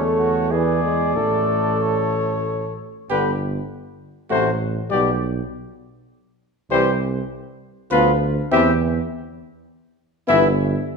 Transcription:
Already playing: E2 A3 A4 C#5
0.19 F#4
0.51 E3 G#4 D5
0.83 G#3
1.16 A1 A3 A4
1.82 C#5
3.10 G1 D3 B3 G4 B4
4.30 A1 C3 A3 F#4 C5
4.90 B1 B2 G3 G4 D5
6.71 C2 E3 G3 G4 C5
7.91 D2 F3 B3 F4 B4
8.51 E2 E3 C4 G4 E5
10.27 G1 E3 B3 E4 E5

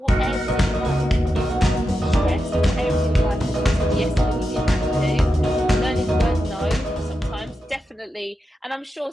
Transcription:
0.08 B1 A#3 B3 D#4 F#4 A#4 D#5, kick, closed hi-hat, muted conga
0.22 muted clean electric guitar stroke, closed hi-hat
0.33 muted clean electric guitar stroke, open hi-hat
0.48 B1 A#3 F#4 A#4 D#5, closed hi-hat
0.59 kick, snare, clap, high conga
0.74 A#3 F#4 A#4 D#5, closed hi-hat
0.84 C#2 A#3 F#4 A#4 D#5, open hi-hat
0.99 muted clean electric guitar stroke, closed hi-hat
1.11 D#2, muted clean electric guitar stroke, kick, closed hi-hat
1.25 muted clean electric guitar stroke, closed hi-hat
1.36 B1 A#3 F#4 A#4 D#5, open hi-hat, muted conga
1.50 A#3 F#4 A#4 F#5, closed hi-hat
1.62 B2 A#3 F#4 A#4 D#5, kick, snare, clap, high conga
1.76 muted clean electric guitar stroke, closed hi-hat
1.87 F#2, muted clean electric guitar stroke, open hi-hat, high conga
2.02 D#2 A#3 F#4 A#4 D#5, closed hi-hat
2.13 E2 G#3 B3 D#4 E4 G#4 B4 D#5, kick, closed hi-hat, muted conga
2.28 muted clean electric guitar stroke, closed hi-hat
2.38 muted clean electric guitar stroke, open hi-hat
2.52 E2 D#4 G#4 B4 D#5, closed hi-hat
2.64 muted clean electric guitar stroke, kick, snare, clap, high conga
2.77 D#4 G#4 B4 D#5, closed hi-hat
2.90 D#2 D#4 G#4 B4 D#5, open hi-hat, low conga
3.04 muted clean electric guitar stroke, closed hi-hat
3.15 B1 D#4 G#4 B4 D#5, kick, closed hi-hat
3.29 muted clean electric guitar stroke, closed hi-hat
3.40 B1, muted clean electric guitar stroke, open hi-hat, muted conga, low conga
3.54 D#4 G#4 B4 D#5, closed hi-hat
3.66 D#2, muted clean electric guitar stroke, kick, snare, clap, high conga
3.80 D#4 G#4 B4 D#5, closed hi-hat
3.91 A#1 D#4 G#4 B4 D#5, open hi-hat, high conga
4.05 muted clean electric guitar stroke, closed hi-hat
4.16 B1 A#3 D#4 F#4 A#4 D#5, kick, closed hi-hat, muted conga
4.31 muted clean electric guitar stroke, closed hi-hat
4.42 muted clean electric guitar stroke, open hi-hat
4.56 B1 D#4 F#4 A#4 D#5, closed hi-hat
4.67 muted clean electric guitar stroke, kick, snare, clap, high conga
4.81 D#4 F#4 A#4 D#5, closed hi-hat
4.92 C#2 D#4 F#4 A#4 D#5, open hi-hat
5.06 muted clean electric guitar stroke, closed hi-hat
5.18 D#2, muted clean electric guitar stroke, kick, closed hi-hat, muted conga
5.32 muted clean electric guitar stroke, closed hi-hat
5.43 B1 D#4 F#4 A#4 D#5, open hi-hat, muted conga
5.58 D#4 F#4 A#4 F#5, closed hi-hat
5.68 B2 D#4 F#4 A#4 D#5, kick, snare, clap, high conga
5.83 muted clean electric guitar stroke, closed hi-hat
5.94 F#2, muted clean electric guitar stroke, open hi-hat, high conga
6.09 D#2 D#4 F#4 A#4 D#5, closed hi-hat
6.19 E2 G#3 D#4 E4 G#4 B4 D#5, kick, closed hi-hat, muted conga
6.34 muted clean electric guitar stroke, closed hi-hat
6.45 muted clean electric guitar stroke, open hi-hat
6.59 E2 D#4 G#4 B4 D#5, closed hi-hat
6.70 muted clean electric guitar stroke, kick, snare, clap, high conga
6.85 D#4 G#4 B4 D#5, closed hi-hat
6.95 D#2 D#4 G#4 B4 D#5, open hi-hat, low conga
7.10 muted clean electric guitar stroke, closed hi-hat
7.22 B1 D#4 G#4 B4 D#5, kick, closed hi-hat
7.36 muted clean electric guitar stroke, snare, closed hi-hat
7.47 B1, muted clean electric guitar stroke, open hi-hat, muted conga, low conga
7.61 D#4 G#4 B4 D#5, closed hi-hat
7.72 D#2, kick, snare, clap, high conga
7.86 D#4 G#4 B4 D#5, closed hi-hat
7.97 D#2 D#4 G#4 B4 D#5, open hi-hat, high conga
8.12 muted clean electric guitar stroke, closed hi-hat

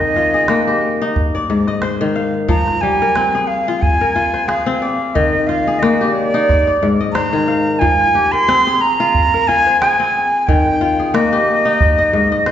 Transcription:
Already playing: D#3 C4 F4 G#4 C5 D5 D#5
0.00 calabash click
0.16 F4
0.34 G#4
0.48 A#3, calabash click
0.68 G4
1.02 D#4
1.16 calabash thump
1.35 D5
1.50 G#2
1.67 D#5, calabash click
1.82 C5, calabash click
2.01 D#3
2.16 F5
2.48 F3 A#5, calabash thump
2.68 calabash click
2.81 G3 G#5
3.02 A#4
3.15 C4, calabash click
3.35 G#4
3.47 F5
3.68 F4
3.82 G#5, calabash thump
4.01 A#4
4.16 F4
4.34 C5, calabash click
4.48 G#4 F5, calabash click
4.66 C4
4.82 D5
5.15 D#3 D#5, calabash thump, calabash click
5.47 F4 F5, calabash click
5.67 G#4
5.79 A#3 D#5, calabash click
6.01 G4
6.13 D5
6.34 D#4
6.49 calabash thump, calabash click
6.67 D5, calabash click
6.83 G#2
7.00 D#5
7.12 C5 A#5, calabash click
7.33 D#3
7.48 F5
7.79 F3 G#5, calabash thump
8.01 calabash click
8.15 G4
8.32 A#4 C6
8.48 C4, calabash click
8.67 G#4
8.81 A#5
9.00 F4
9.15 calabash thump
9.34 A#4
9.48 F4 G#5
9.66 C5, calabash click
9.81 G#4 G#5, calabash click
10.00 C4
10.47 D#3 G5, calabash thump
10.67 calabash click
10.81 F4
10.99 G#4
11.14 A#3 D#5, calabash click
11.33 G4
11.65 D#4
11.81 calabash thump
11.98 D#5
12.13 G#2
12.32 D#5, calabash click
12.46 C5, calabash click

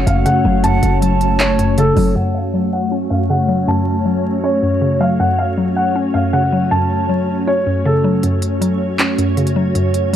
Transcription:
Already playing: F#3 A3 C#4 F#4 C#5 F#5
0.06 F#1 F#2 F5, closed hi-hat
0.26 C#3 F#5, closed hi-hat
0.45 F#1 F#3 F5
0.64 F#2 F#5 A5, closed hi-hat
0.83 F#1, closed hi-hat
1.02 F#3 A5, closed hi-hat
1.21 closed hi-hat
1.40 C#4 C#5, clap, closed hi-hat
1.59 F#2, closed hi-hat
1.78 C#3 A4, closed hi-hat
1.97 F#1 F#3, open hi-hat
2.16 F#2 A3 C#4 F#4 C#5 F#5
2.34 F5
2.54 F#3
2.73 F#5
2.92 C#4
3.10 F#2 F5
3.30 C#3 F#5
3.48 F#3
3.67 F#2 A5
4.06 F#3
4.44 C#4 C#5
4.63 F#2
4.81 C#3
5.00 F#3 F5
5.20 F#2 C#4 F#5
5.38 F5
5.58 F#3
5.76 F#5
5.95 C#4
6.14 F#2 F5
6.33 C#3 F#5
6.52 F#3
6.71 F#2 A5
7.09 F#3
7.47 C#4 C#5
7.66 F#2
7.85 C#3 A4
8.04 F#3
8.23 F#2 A3 C#4 F#4 C#5, closed hi-hat
8.42 closed hi-hat
8.61 F#3, closed hi-hat
8.99 C#4, clap, closed hi-hat
9.18 F#2, closed hi-hat
9.37 C#3, closed hi-hat
9.47 closed hi-hat
9.56 F#3
9.75 F#2, closed hi-hat
9.94 closed hi-hat

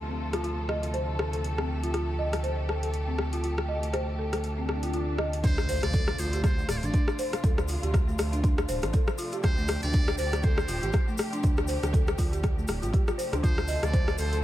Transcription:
Already playing: D2 C3 F3 A3 F4 A4
0.08 C4
0.33 F4, cross-stick, closed hi-hat
0.44 F4, closed hi-hat
0.69 D#5, cross-stick
0.83 closed hi-hat
0.94 C5, closed hi-hat
1.19 A4, cross-stick
1.33 A4, closed hi-hat
1.43 G4, closed hi-hat
1.58 C4, cross-stick
1.83 F4, closed hi-hat
1.94 F4, cross-stick, closed hi-hat
2.19 D#5
2.33 cross-stick, closed hi-hat
2.43 C5, closed hi-hat
2.69 A4, cross-stick
2.83 A4, closed hi-hat
2.94 closed hi-hat
3.08 C4
3.18 cross-stick
3.33 F4, closed hi-hat
3.43 F4, closed hi-hat
3.58 cross-stick
3.69 D#5
3.83 closed hi-hat
3.93 C5, cross-stick, closed hi-hat
4.19 A4
4.33 A4, cross-stick, closed hi-hat
4.44 closed hi-hat, swell
4.58 C4
4.69 cross-stick
4.83 F4, closed hi-hat
4.94 F4, closed hi-hat
5.18 D#5, cross-stick
5.33 closed hi-hat
5.44 D2 C3 F3 A3 D4 F4 C5, kick, closed hi-hat, crash, impact, shaker
5.58 cross-stick, shaker
5.69 C5, open hi-hat, shaker
5.82 D2 D5, cross-stick, closed hi-hat, shaker
5.93 A4, kick, closed hi-hat, shaker
6.08 cross-stick, shaker
6.18 D2 F4 C5, open hi-hat, shaker
6.33 G4, closed hi-hat, shaker
6.44 C5, kick, cross-stick, closed hi-hat, shaker
6.58 A3, shaker
6.69 D1 D5, cross-stick, open hi-hat, shaker
6.77 C5
6.83 A1 D4 D5, closed hi-hat, shaker
6.94 D4, kick, closed hi-hat, shaker
7.08 cross-stick, shaker
7.19 C5, open hi-hat, shaker
7.33 cross-stick, closed hi-hat, shaker
7.44 D2 A4, kick, closed hi-hat, shaker
7.58 cross-stick, shaker
7.68 F4, open hi-hat, shaker
7.83 D2 G4, closed hi-hat, shaker
7.94 kick, cross-stick, closed hi-hat, shaker
8.08 A3, shaker
8.19 D2, cross-stick, open hi-hat, shaker
8.33 D4, closed hi-hat, shaker
8.43 D4, kick, closed hi-hat, shaker
8.58 cross-stick, shaker
8.69 D1 C5, open hi-hat, shaker
8.82 A1, cross-stick, closed hi-hat, shaker
8.93 A4, kick, closed hi-hat, shaker
9.07 cross-stick, shaker
9.18 F4, open hi-hat, shaker
9.32 G4, closed hi-hat, shaker
9.43 D2 G4 C5, kick, cross-stick, closed hi-hat, shaker
9.58 A3, shaker
9.68 cross-stick, open hi-hat, shaker
9.83 D2 D4 D5, closed hi-hat, shaker
9.93 D4, kick, closed hi-hat, shaker
10.08 cross-stick, shaker
10.18 D2 C5 D5, open hi-hat, shaker
10.32 cross-stick, closed hi-hat, shaker
10.43 A4 C5, kick, closed hi-hat, shaker
10.58 cross-stick, shaker
10.68 D1 F4, open hi-hat, shaker
10.82 A1 G4, closed hi-hat, shaker
10.93 kick, cross-stick, closed hi-hat, shaker
11.08 A3, shaker
11.18 cross-stick, open hi-hat, shaker
11.32 D4, closed hi-hat, shaker
11.43 D2 D4, kick, closed hi-hat, shaker
11.57 cross-stick, shaker
11.67 C5, open hi-hat, shaker
11.83 D2, cross-stick, closed hi-hat, shaker
11.93 A4, kick, closed hi-hat, shaker
12.07 cross-stick, shaker
12.18 D2 F4, kick, open hi-hat, shaker
12.32 G4, closed hi-hat, shaker
12.43 kick, cross-stick, closed hi-hat, shaker
12.57 A3, shaker
12.68 D1, cross-stick, open hi-hat, shaker
12.82 A1 F4, closed hi-hat, shaker
12.93 G4, kick, closed hi-hat, shaker
13.07 F4, cross-stick, shaker
13.18 C5, open hi-hat, shaker
13.33 D2 D4, cross-stick, closed hi-hat, shaker
13.43 D2 F4 A4 C5, kick, closed hi-hat, shaker
13.58 cross-stick, shaker
13.68 D#5, open hi-hat, shaker
13.83 D2 D5, cross-stick, closed hi-hat, shaker
13.93 C5, kick, closed hi-hat, shaker
14.08 cross-stick, shaker
14.18 D2 A4 C5, open hi-hat, shaker
14.33 A4, closed hi-hat, shaker

